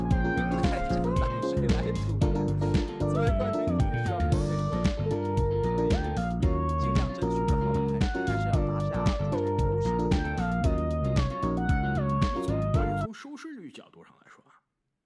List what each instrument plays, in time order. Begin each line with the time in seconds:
Already playing: slap bass A#1, analog synth pad C#3 G#3 A#3 F4 C5, fm electric piano C#4 F4 G#4 C5
0.05 analog synth lead G#5
0.10 clean electric guitar C#4 G#4 C5, analog synth lead G5, kick, closed hi-hat
0.24 fm electric piano C#4 F4 G#4 A#4, muted clean electric guitar stroke
0.37 slap bass A#1, muted clean electric guitar stroke, closed hi-hat
0.51 fm electric piano C#4 F4 G#4 C5, clean electric guitar C#4 G#4 C#5, closed hi-hat
0.63 analog synth lead F5, muted clean electric guitar stroke, kick, snare, closed hi-hat
0.77 clean electric guitar C#4 G#4 C5
0.90 slap bass A#1, fm electric piano C#4 F4 G#4 C5, muted clean electric guitar stroke, closed hi-hat
1.04 analog synth lead C5, muted clean electric guitar stroke, closed hi-hat
1.16 slap bass A#2, muted clean electric guitar stroke, kick, closed hi-hat
1.30 clean electric guitar C#4 G#4 C5
1.42 fm electric piano C#4 F4 G#4 C5, muted clean electric guitar stroke, closed hi-hat
1.56 slap bass C#2, muted clean electric guitar stroke, closed hi-hat
1.66 slap bass A#1, analog synth lead A#4, muted clean electric guitar stroke, kick, snare, closed hi-hat
1.83 clean electric guitar C#4 G#4 C5, closed hi-hat
1.95 slap bass G#1, clean electric guitar C#4 G#4 C5, open hi-hat
2.09 muted clean electric guitar stroke, closed hi-hat
2.21 slap bass G1, analog synth pad D3 F3 G3, clean electric guitar A#3 F4 A4, fm electric piano D4 F4 A4 A#4, kick, closed hi-hat
2.35 fm electric piano D4 F4 A4 A#4, muted clean electric guitar stroke, closed hi-hat
2.48 slap bass G1, muted clean electric guitar stroke, closed hi-hat
2.61 clean electric guitar A#3 F4 A#4, fm electric piano D4 F4 A4 A#4, closed hi-hat
2.74 muted clean electric guitar stroke, kick, snare, closed hi-hat
2.88 clean electric guitar A#3 F4 A4, closed hi-hat
3.00 slap bass G1, fm electric piano D4 F4 A4 A#4, analog synth lead D5, muted clean electric guitar stroke, closed hi-hat
3.14 analog synth lead F5, muted clean electric guitar stroke, closed hi-hat
3.27 slap bass G2, analog synth lead E5, muted clean electric guitar stroke, kick, closed hi-hat
3.40 clean electric guitar A#3 F4 A4
3.52 fm electric piano D4 F4 A4 A#4, muted clean electric guitar stroke, closed hi-hat
3.67 slap bass F2, analog synth lead D5, muted clean electric guitar stroke, closed hi-hat
3.79 slap bass G2, analog synth lead G5, muted clean electric guitar stroke, kick, closed hi-hat, high tom
3.93 slap bass A#2, muted clean electric guitar stroke, mid tom
4.05 clean electric guitar A#3 F4 A4, analog synth lead F5, closed hi-hat, mid tom
4.19 slap bass D2, clean electric guitar A#3 F4 A4, closed hi-hat, floor tom
4.31 slap bass G1, clean electric guitar A#3 F4 A4, fm electric piano D4 F4 A4 A#4, analog synth lead D5, kick, closed hi-hat, crash
4.45 muted clean electric guitar stroke
4.58 muted clean electric guitar stroke, closed hi-hat
4.72 slap bass A#1, clean electric guitar A#3 F4 A4, closed hi-hat
4.84 muted clean electric guitar stroke, kick, snare, closed hi-hat
4.97 slap bass G1, clean electric guitar A#3 F4 A4
5.06 analog synth lead A4
5.11 slap bass G2, fm electric piano D4 F4 A#4 A5, analog synth lead A#4, muted clean electric guitar stroke, closed hi-hat
5.25 muted clean electric guitar stroke, closed hi-hat
5.37 slap bass G1, muted clean electric guitar stroke, kick, closed hi-hat
5.51 clean electric guitar A#3 F4 A4
5.63 slap bass A#1, clean electric guitar A#3 F4 A#4, closed hi-hat
5.77 fm electric piano D4 F4 A4 A#4, muted clean electric guitar stroke, closed hi-hat
5.90 slap bass D2, analog synth lead G5, muted clean electric guitar stroke, kick, snare, closed hi-hat
6.04 clean electric guitar A#3 F4 A4, closed hi-hat
6.16 slap bass A#1, analog synth lead F5, muted clean electric guitar stroke, open hi-hat
6.30 muted clean electric guitar stroke, closed hi-hat
6.42 slap bass D#2, clean electric guitar F#3 C#4 F4, fm electric piano C#4 F4 F#4 A#4, analog synth lead C#5, kick, closed hi-hat
6.57 muted clean electric guitar stroke
6.69 muted clean electric guitar stroke, closed hi-hat
6.83 slap bass C2, clean electric guitar F#3 C#4 F4, closed hi-hat
6.95 muted clean electric guitar stroke, kick, snare, closed hi-hat
7.09 clean electric guitar F#3 C#4 F4
7.21 slap bass A#1, fm electric piano C#4 F4 F#4 A#4, analog synth lead A#4, muted clean electric guitar stroke, closed hi-hat
7.35 muted clean electric guitar stroke, closed hi-hat
7.48 slap bass C#2, muted clean electric guitar stroke, kick, closed hi-hat
7.61 clean electric guitar F#3 C#4 F4
7.74 slap bass C#2, clean electric guitar F#3 C#4 F#4, closed hi-hat
7.88 muted clean electric guitar stroke, closed hi-hat
8.00 analog synth lead F#5, muted clean electric guitar stroke, kick, snare, closed hi-hat
8.14 clean electric guitar F#3 C#4 F4, fm electric piano C#4 F4 F#4 A#4, closed hi-hat
8.27 slap bass G#1, clean electric guitar F#3 C#4 F4, analog synth lead F5, open hi-hat
8.41 muted clean electric guitar stroke, closed hi-hat
8.53 slap bass G1, clean electric guitar A#3 F4 A4, fm electric piano D4 F4 A4 A#4, analog synth lead D5, kick, closed hi-hat
8.67 muted clean electric guitar stroke
8.79 muted clean electric guitar stroke, closed hi-hat
8.93 slap bass A#1, clean electric guitar A#3 F4 A4, closed hi-hat
9.05 muted clean electric guitar stroke, kick, snare, closed hi-hat
9.19 slap bass G1, clean electric guitar A#3 F4 A4
9.32 slap bass G2, fm electric piano D4 F4 C5 A5, analog synth lead A#4, muted clean electric guitar stroke, closed hi-hat
9.46 muted clean electric guitar stroke, closed hi-hat
9.59 slap bass G1, kick, closed hi-hat
9.72 muted clean electric guitar stroke
9.84 slap bass A#1, clean electric guitar A#3 F4 A#4, closed hi-hat
9.99 fm electric piano D4 F4 A4 A#4, muted clean electric guitar stroke, closed hi-hat
10.11 slap bass D2, analog synth lead G5, muted clean electric guitar stroke, kick, snare, closed hi-hat
10.24 clean electric guitar A#3 F4 A4, closed hi-hat
10.37 slap bass A#1, clean electric guitar A#3 F4 A4, analog synth lead F5, open hi-hat
10.52 muted clean electric guitar stroke, closed hi-hat
10.64 slap bass D#2, clean electric guitar F#3 C#4 F4, fm electric piano C#4 F4 F#4 A#4, analog synth lead D#5, kick, closed hi-hat
10.78 muted clean electric guitar stroke, closed hi-hat
10.90 muted clean electric guitar stroke, closed hi-hat
11.04 slap bass C2, clean electric guitar F#3 C#4 F4, closed hi-hat
11.16 analog synth lead C#5, muted clean electric guitar stroke, kick, snare, closed hi-hat
11.30 clean electric guitar F#3 C#4 F4, closed hi-hat
11.42 slap bass A#1, fm electric piano C#4 D#4 F#4 A#4, muted clean electric guitar stroke, closed hi-hat
11.57 analog synth lead F#5, muted clean electric guitar stroke, closed hi-hat
11.69 slap bass C#2, muted clean electric guitar stroke, kick, closed hi-hat
11.83 clean electric guitar F#3 C#4 F4
11.95 slap bass C#2, clean electric guitar F#3 C#4 F#4, analog synth lead C#5, closed hi-hat
12.09 muted clean electric guitar stroke, closed hi-hat
12.22 muted clean electric guitar stroke, kick, snare, closed hi-hat
12.35 clean electric guitar F#3 C#4 F4, fm electric piano C#4 F4 F#4 A#4
12.48 slap bass G#1, clean electric guitar F#3 C#4 F4, analog synth lead D#5, closed hi-hat
12.62 muted clean electric guitar stroke, closed hi-hat
12.74 slap bass G1, clean electric guitar A#3 F4 A4, fm electric piano D4 F4 A4 A#4, analog synth lead F5, kick, closed hi-hat
12.88 muted clean electric guitar stroke
13.00 analog synth lead E5, muted clean electric guitar stroke, closed hi-hat